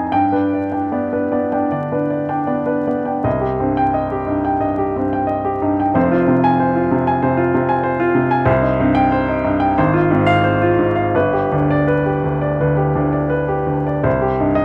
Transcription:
Already playing: F2 C4 D#4 C5 D#5 G#5
0.12 G2 G5
0.32 D4 B4
0.53 D5
0.72 D4 G5
0.92 B3 D5
1.13 D4 B4
1.32 B3 D5
1.52 D4 G5
1.72 D3 D5
1.92 D4 B4
2.10 D5
2.29 D4 G5
2.47 B3 D5
2.66 D4 B4
2.87 B3 D5
3.05 D4 G5
3.24 C2 D#5
3.41 G4
3.60 G2 C4
3.77 G5
3.94 D#5
4.12 G4
4.27 G2 D#4
4.45 G5
4.61 G2 D#5
4.78 G4
4.96 G2 C4
5.13 G5
5.27 D#5
5.45 G4
5.62 G2 D#4
5.80 G5
5.94 F1 F2 C5
6.12 F4
6.28 C3 C4
6.44 G#5
6.60 C5
6.76 F4
6.91 C3
7.07 G#5
7.22 C3 C5
7.37 F4
7.54 C3 C4
7.69 G#5
7.84 C5
8.00 F4
8.15 C3
8.31 G#5
8.45 C2 C5
8.62 D#4
8.80 G2 C4
8.95 G5
9.12 C5
9.28 D#4
9.45 G2 D#4
9.60 G5
9.78 G#1 C5
9.94 F4
10.11 G#2 C4
10.26 F5
10.44 C5
10.62 F4
10.79 G#2
10.95 F5
11.15 G1 B4
11.33 G4
11.52 D2 D4
11.71 D5
11.88 B4
12.06 G4
12.24 D2
12.41 D5
12.60 D2 B4
12.77 G4
12.95 D2 D4
13.13 D5
13.30 B4
13.48 G4
13.67 D2
13.87 D5
14.04 C2 C5
14.22 G4
14.40 G2 D#4
14.55 D#5

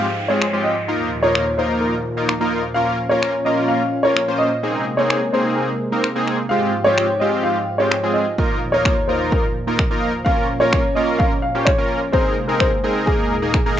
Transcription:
Already playing: G#2 F3 G4 F5, downlifter
0.28 G#3 C4 F4 G#4 C#5
0.42 finger snap
0.53 G#3 C4 F4 G4
0.64 D#5
0.88 D#2 A#2 A#3 D#4 F4 A#4
1.23 A#3 D#4 F4 A#4 C#5
1.35 finger snap
1.58 A#3 D#4 F4 A#4 C5
1.81 A#4
2.17 A#3 D#4 F4 A#4
2.29 finger snap
2.41 A#3 D#4 F4 A#4
2.74 A#3 C#4 F4 A#4 F5
3.09 A#3 C#4 F4 A#4 C#5
3.23 finger snap
3.45 A#3 C#4 F4 A#4 D#5
3.68 F5
4.03 A#3 C#4 F4 A#4 C#5
4.17 finger snap
4.28 A#3 C#4 F4 C5
4.38 D#5
4.63 C3 G#3 A#3 C4 D#4 G#4
4.97 A#3 C4 D#4 G#4 C#5
5.10 finger snap
5.32 A#3 C4 D#4 G#4 C5
5.56 A#4
5.92 A#3 C4 D#4 A#4
6.04 finger snap
6.16 A#3 C4 D#4 G#4
6.28 finger snap
6.49 G#2 F3 G#3 C4 F4 G4 F5
6.84 G#3 C4 F4 G4 C#5
6.98 finger snap
7.20 G#3 C4 F4 G4 D#5
7.43 F5
7.78 G#3 C4 F4 G4 C#5
7.92 finger snap
8.03 G#3 C4 F4 G#4
8.13 D#5
8.38 D#2 A#2 A#3 D#4 F4 A#4, kick
8.72 A#3 D#4 F4 A#4 C#5
8.85 finger snap, kick
9.08 A#3 D#4 F4 A#4 C5
9.31 A#4, kick
9.67 A#3 D#4 F4 A#4
9.79 finger snap, kick
9.91 A#3 D#4 F4 A#4
10.25 A#3 C#4 F4 A#4 F5, kick
10.60 A#3 C#4 F4 A#4 C#5
10.73 finger snap, kick
10.95 A#3 C#4 F4 A#4 D#5
11.18 F5, kick
11.42 F5
11.55 A#3 C#4 F4 G4
11.65 C#5, finger snap, kick
11.78 A#3 C#4 F4 A#4
12.12 C3 G#3 A#3 C4 D#4 G#4 A#4 C5, kick
12.48 C4 D#4 G#4 A#4
12.59 C5, finger snap, kick
12.84 C4 D#4 G#4 A#4
13.06 D#2 A#2 A#3 D#4 G#4 A#4, kick
13.42 A#3 D#4 G#4 A#4
13.54 finger snap, kick
13.66 A#3 D#4 G#4 A#4

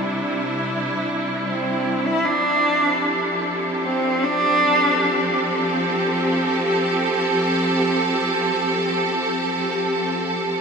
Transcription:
Already playing: C3 G3 D4 E4
1.47 C4
2.07 E4
2.25 F3 D4
2.49 C4
2.62 G4
2.86 A4
3.83 C4
4.23 D4

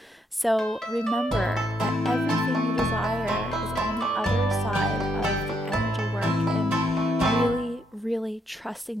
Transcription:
0.59 C5
0.82 E5
1.06 D5
1.31 A1 A2 E4 C5 E5
1.56 A4
1.80 E3 A3 C4 E4 C5 A5
2.06 E4 G5
2.29 E3 A3 C4 E4 A4 C5 A5
2.55 A3
2.78 E1 E2 A3 A5
3.04 E4
3.27 B2 A3 E4 C5 A5
3.51 E4 C5
3.75 A2 A3 E4 C5 E5 A5
4.01 A3 D5
4.24 G1 G2 B3 D5 A5
4.51 G4
4.73 D3 G3 B3 G4 D5 G5
5.00 G4
5.22 D3 G3 B3 G4 A4 D5 G5
5.49 D4
5.72 A1 A2 E4 C5 A5
5.99 A4
6.21 E3 A3 C4 E4 C5 A5
6.47 C4 E4
6.71 E3 A3 C4 E4 A4 C5 A5
6.97 A3
7.19 A1 A2 E3 A3 C4 E4 C5 A5
7.25 E4 A4

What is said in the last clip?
So remember that everything you desire is on the other side of the energy work and really, really trusting